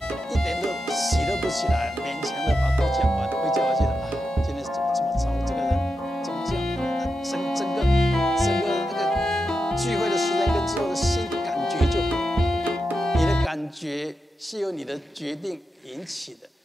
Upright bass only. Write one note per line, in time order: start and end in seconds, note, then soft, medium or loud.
0.00 0.13 A#1 medium
0.36 0.53 F2 medium
1.13 1.47 A#1 medium
1.69 1.86 F2 medium
2.47 2.81 C2 medium
3.05 3.21 G2 medium
3.82 4.15 A#1 medium
4.37 4.45 F2 medium
5.15 5.48 A#1 medium
5.70 5.87 F2 medium
6.48 6.81 A#1 medium
7.04 7.21 F2 medium
7.82 8.15 C2 medium
8.39 8.55 G2 medium
9.15 9.48 F2 medium
9.71 9.88 C2 medium
10.47 10.81 A#1 medium
11.03 11.20 F2 medium
11.81 12.15 A#1 medium
12.37 12.54 F2 medium
13.15 13.46 C2 medium